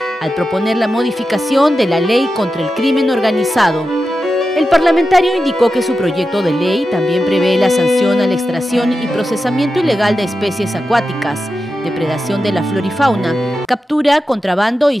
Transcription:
0.00 0.23 F#4 medium
0.00 0.21 B4 medium
0.23 0.61 G4 medium
0.23 0.61 A4 medium
0.60 0.96 G4 medium
0.60 0.98 A4 medium
0.96 1.03 F#4 medium
0.96 2.05 B4 medium
1.14 1.34 E4 medium
1.32 1.70 D4 medium
1.68 1.86 E4 medium
1.87 2.06 F#4 medium
2.04 2.21 G4 medium
2.04 2.40 G4 medium
2.22 2.41 A4 medium
2.40 2.78 E4 medium
2.40 2.57 B4 medium
2.57 2.76 C#5 medium
2.76 3.13 A4 medium
2.76 2.94 D5 medium
2.95 3.02 C#5 medium
3.13 3.31 G4 medium
3.13 3.51 B4 medium
3.32 3.50 F#4 medium
3.49 3.86 E4 medium
3.49 3.86 A4 medium
3.86 4.04 D4 medium
3.86 4.24 B4 medium
4.05 4.25 E4 medium
4.22 4.61 F#4 medium
4.22 4.42 C#5 medium
4.41 4.61 D5 medium
4.59 4.99 G4 medium
4.59 4.78 C#5 medium
4.78 4.98 B4 medium
4.97 5.34 F#4 medium
4.97 5.15 A#4 medium
5.15 5.36 B4 medium
5.34 5.71 E4 medium
5.34 5.52 C#5 medium
5.53 5.73 B4 medium
5.72 6.11 F#4 medium
5.72 5.91 A#4 medium
5.90 6.10 B4 medium
6.09 6.48 C#4 medium
6.09 6.27 C#5 medium
6.28 6.48 A#4 medium
6.46 6.65 D4 medium
6.46 8.70 B4 medium
6.65 6.73 E4 medium
6.84 7.23 F#4 medium
7.21 7.41 D4 medium
7.40 7.58 C#4 medium
7.58 8.68 B3 medium
8.70 9.10 E3 medium
8.70 9.06 B3 medium
8.70 8.88 E5 medium
8.89 9.10 D5 medium
9.08 9.45 D3 medium
9.08 9.47 C4 medium
9.08 9.26 C5 medium
9.27 9.34 B4 medium
9.46 9.82 C3 medium
9.46 9.82 D4 medium
9.46 9.64 A4 medium
9.64 12.01 G4 medium
9.82 9.90 B2 medium
9.82 10.91 E4 medium
10.01 10.19 A2 medium
10.19 10.56 G2 medium
10.57 10.76 A2 medium
10.75 10.93 B2 medium
10.93 11.30 C3 medium
10.93 11.01 C4 medium
11.12 11.30 D4 medium
11.30 11.69 A2 medium
11.30 11.49 E4 medium
11.49 11.57 F#4 medium
11.68 12.06 D3 medium
11.68 11.88 G4 medium
11.87 12.04 F#4 medium
12.05 12.24 C3 medium
12.05 12.44 E4 medium
12.05 13.14 A4 medium
12.23 12.43 B2 medium
12.41 12.80 A2 medium
12.41 12.81 D4 medium
12.79 12.97 G2 medium
12.79 13.18 E4 medium
12.98 13.18 A2 medium
13.16 13.55 B2 medium
13.16 13.35 F#4 medium
13.16 13.55 B4 medium
13.35 13.56 G4 medium
13.53 13.65 C3 medium
13.53 13.65 F#4 medium
13.53 13.65 A4 medium

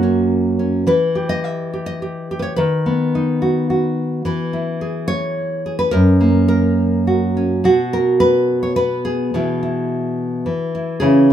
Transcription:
0.00 0.87 F#2 medium
0.00 0.84 A#3 medium
0.00 0.58 C#4 soft
0.00 0.87 F#4 medium
0.59 0.87 C#4 soft
0.87 2.57 E3 medium
0.87 1.29 B4 medium
1.15 1.72 G4 medium
1.29 1.85 D#5 medium
1.44 2.43 E5 loud
1.74 2.01 G4 soft
1.86 2.39 D#5 medium
2.02 2.30 G4 soft
2.31 2.55 G4 soft
2.39 2.42 B4 medium
2.39 2.56 C#5 medium
2.56 4.22 D#3 medium
2.56 4.24 B4 medium
2.86 4.22 B3 medium
3.15 4.22 D#4 soft
3.42 3.69 F#4 soft
3.70 4.25 F#4 soft
4.25 5.93 E3 medium
4.25 5.07 B4 medium
4.53 5.90 E4 medium
4.81 5.65 G#4 medium
5.08 5.78 C#5 loud
5.66 5.90 G#4 soft
5.79 5.93 B4 medium
5.91 7.64 F#2 medium
5.91 6.47 A#4 medium
6.21 7.60 A#3 medium
6.48 7.36 A#4 medium
7.07 7.64 F#4 soft
7.37 7.65 C#4 soft
7.64 9.33 B2 medium
7.64 8.20 F#4 medium
7.93 8.78 A#4 medium
8.20 8.62 B4 medium
8.63 8.76 C#5 medium
8.76 9.34 B3 medium
8.76 9.33 B4 medium
9.05 10.99 G#4 medium
9.34 10.46 B2 medium
9.34 10.45 E3 soft
9.34 9.62 E4 soft
9.63 10.74 E4 soft
10.46 11.01 E3 medium
10.75 10.99 E4 soft
11.00 11.33 C#3 medium
11.00 11.33 E3 soft
11.00 11.29 E4 soft
11.00 11.33 G#4 medium

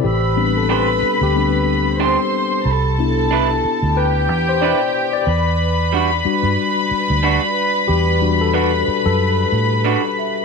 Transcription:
0.00 0.34 C5 medium
0.04 0.98 A1 medium
0.04 0.58 G4 medium
0.04 1.97 B4 medium
0.04 1.97 B5 medium
0.04 2.32 E6 medium
0.36 1.31 G3 soft
0.36 1.31 B3 soft
0.36 1.31 C4 soft
0.36 1.32 D4 medium
0.57 0.70 A4 medium
0.69 0.86 D4 medium
0.69 0.86 G4 medium
0.69 1.24 B4 loud
0.69 0.86 C5 medium
1.02 muted fingered electric bass stroke soft
1.21 2.16 D2 medium
1.21 2.82 G4 medium
1.35 1.65 G3 soft
1.35 1.65 B3 soft
1.35 1.65 C4 soft
1.35 1.65 D4 medium
2.00 2.16 D4 medium
2.00 2.17 G4 medium
2.00 2.17 C5 medium
2.00 2.66 C5 medium
2.00 2.66 C6 medium
2.65 3.60 C2 medium
2.65 3.96 A4 medium
2.65 3.95 A5 medium
2.65 4.92 B5 medium
2.99 3.44 B3 medium
2.99 3.45 D4 soft
2.99 3.45 E4 medium
3.31 3.47 D4 medium
3.31 3.48 E4 medium
3.31 3.48 B4 medium
3.65 muted fingered electric bass stroke soft
3.83 4.29 D2 medium
3.97 5.25 G4 medium
3.97 4.50 B4 medium
3.97 5.25 G5 medium
4.29 4.72 E2 medium
4.49 4.63 C5 medium
4.61 4.78 D4 medium
4.61 4.78 E4 medium
4.61 4.79 B4 medium
4.61 5.12 D5 loud
5.13 6.73 D5 medium
5.27 6.21 E2 loud
5.27 10.44 B4 medium
5.27 10.44 B5 medium
5.93 6.09 G3 medium
5.93 6.09 D4 medium
5.93 6.10 F#4 medium
6.25 8.20 G3 medium
6.25 8.21 D4 soft
6.25 8.21 F#4 medium
6.25 muted fingered electric bass stroke soft
6.43 6.55 G2 medium
6.91 muted fingered electric bass stroke soft
7.10 7.37 D2 medium
7.23 7.39 G3 medium
7.23 7.39 D4 medium
7.23 7.40 F#4 medium
7.23 9.50 D5 medium
7.88 8.83 E2 loud
7.88 8.36 G4 medium
8.21 8.67 G3 soft
8.21 8.67 D4 soft
8.21 8.67 F#4 medium
8.41 8.55 A4 medium
8.54 8.70 G3 medium
8.54 8.70 D4 medium
8.54 8.71 F#4 medium
8.54 9.02 B4 loud
8.88 muted fingered electric bass stroke soft
9.06 9.44 F#2 medium
9.06 10.44 A4 medium
9.52 9.95 A2 medium
9.85 10.01 G3 medium
9.85 10.01 D4 medium
9.85 10.01 F#4 medium
10.19 10.44 E5 medium

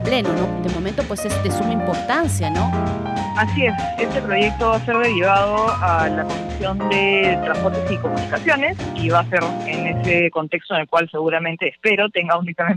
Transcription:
0.04 0.22 G#1 medium
0.04 0.34 D5 medium
0.04 snare medium
0.04 hi-hat pedal medium
0.24 0.65 F3 medium
0.24 0.65 G#3 medium
0.24 0.65 C4 medium
0.24 0.65 D4 medium
0.24 muted upright bass stroke soft
0.24 snare soft
0.36 0.66 A#1 medium
0.36 0.65 D5 medium
0.36 brush sweep medium
0.36 snare soft
0.67 0.98 D2 medium
0.67 snare medium
0.67 hi-hat pedal soft
0.87 snare soft
0.98 1.29 D#2 medium
0.98 brush sweep soft
0.98 snare soft
1.18 1.30 D#5 medium
1.30 1.43 G2 medium
1.30 1.77 D5 medium
1.30 snare medium
1.30 hi-hat pedal medium
1.41 1.51 D#2 medium
1.49 1.61 D2 medium
1.49 1.90 G3 medium
1.49 1.90 A#3 medium
1.49 1.90 D4 medium
1.49 1.90 F4 medium
1.61 1.91 F2 medium
1.61 brush sweep soft
1.61 snare soft
1.80 1.92 D5 medium
1.92 2.22 D#2 medium
1.92 2.21 F5 medium
1.92 snare medium
1.92 hi-hat pedal medium
2.12 snare soft
2.23 2.53 G2 medium
2.23 brush sweep soft
2.23 snare soft
2.43 2.55 G#5 loud
2.54 2.85 F2 medium
2.54 3.02 G5 medium
2.54 snare medium
2.54 hi-hat pedal medium
2.72 3.14 G#3 medium
2.72 3.14 A#3 medium
2.72 3.14 E4 medium
2.72 3.14 G4 medium
2.72 snare soft
2.86 3.15 C3 medium
2.86 brush sweep soft
2.86 snare soft
3.06 3.17 G5 medium
3.16 3.46 G2 medium
3.16 3.46 A#5 medium
3.16 snare medium
3.16 hi-hat pedal medium
3.35 snare soft
3.47 3.78 F2 medium
3.47 brush sweep soft
3.47 snare soft
3.68 3.80 G5 medium
3.78 4.09 D#2 medium
3.78 4.26 F5 medium
3.78 snare medium
3.78 hi-hat pedal medium
3.98 4.39 G#3 medium
3.98 4.39 C4 medium
3.98 4.39 D#4 medium
3.98 4.40 G4 medium
3.98 snare soft
4.09 4.40 D2 medium
4.09 brush sweep soft
4.09 snare soft
4.31 4.42 F5 medium
4.41 4.72 C2 medium
4.41 4.71 G#5 medium
4.41 snare medium
4.41 hi-hat pedal soft
4.60 snare soft
4.72 4.91 B1 medium
4.72 brush sweep soft
4.72 snare soft
4.91 5.05 C#6 loud
4.91 muted upright bass stroke soft
5.03 5.34 A1 medium
5.03 5.51 B5 medium
5.03 snare medium
5.03 hi-hat pedal medium
5.23 snare soft
5.35 5.66 G#1 medium
5.35 brush sweep medium
5.35 snare soft
5.46 snare soft
5.54 5.66 B5 medium
5.54 snare soft
5.66 5.97 F#1 medium
5.66 5.97 D#6 medium
5.66 snare medium
5.66 hi-hat pedal medium
5.87 snare soft
5.98 6.28 C#2 medium
5.98 6.45 G#3 medium
5.98 6.45 C4 medium
5.98 6.45 D#4 medium
5.98 6.45 F4 medium
5.98 brush sweep soft
5.98 snare soft
6.29 6.59 D#2 medium
6.29 snare medium
6.29 hi-hat pedal medium
6.48 kick medium
6.48 snare soft
6.61 6.78 C2 medium
6.61 brush sweep medium
6.61 snare soft
6.79 6.91 G#3 medium
6.79 6.91 C4 medium
6.79 6.91 D#4 medium
6.79 6.91 G4 medium
6.79 6.92 A#5 loud
6.79 muted upright bass stroke soft
6.92 7.09 C#2 medium
6.92 7.11 G5 medium
6.92 snare medium
6.92 hi-hat pedal medium
7.11 7.24 E5 medium
7.11 muted upright bass stroke soft
7.23 7.41 D2 medium
7.23 7.70 G#3 medium
7.23 7.70 C4 medium
7.23 7.70 D4 medium
7.23 7.70 F4 medium
7.23 7.41 F5 medium
7.23 brush sweep soft
7.23 snare soft
7.42 7.54 D#5 medium
7.42 muted upright bass stroke soft
7.54 7.84 F2 medium
7.54 7.73 D5 medium
7.54 snare medium
7.54 hi-hat pedal medium
7.72 7.85 C#5 medium
7.72 snare soft
7.85 8.16 A#2 medium
7.85 8.38 D5 medium
7.85 brush sweep medium
7.85 snare soft
8.05 8.16 G#3 medium
8.05 8.16 C4 medium
8.05 8.16 D4 medium
8.05 8.16 F4 medium
8.16 8.47 G#2 medium
8.16 snare medium
8.16 hi-hat pedal medium
8.35 snare soft
8.48 brush sweep soft
8.48 snare soft
8.67 8.79 G2 medium
8.79 8.97 C3 medium
8.79 8.96 G3 soft
8.79 8.96 A#3 soft
8.79 8.96 D4 soft
8.79 8.97 D#4 soft
8.79 8.96 F4 soft
8.79 snare medium
8.97 9.27 A#2 medium
8.97 snare soft
9.09 brush sweep soft
9.09 snare soft
9.41 9.59 G3 soft
9.41 9.59 A#3 soft
9.41 9.59 D4 soft
9.41 9.59 D#4 soft
9.41 9.59 F4 soft
9.41 snare medium
9.59 snare soft
9.72 10.20 G#3 medium
9.72 10.20 A#3 soft
9.72 10.20 C4 soft
9.72 10.20 C#4 soft
9.72 10.20 F4 medium
9.72 brush sweep soft
9.72 snare soft
9.92 10.04 A#2 medium
10.04 10.20 D#3 medium
10.04 snare medium

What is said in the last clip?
pleno, ¿no? De momento, pues es de suma importancia, ¿no? Así es, este proyecto va a ser derivado a la Comisión de Transportes y Comunicaciones y va a ser en ese contexto en el cual seguramente espero tenga un dictamen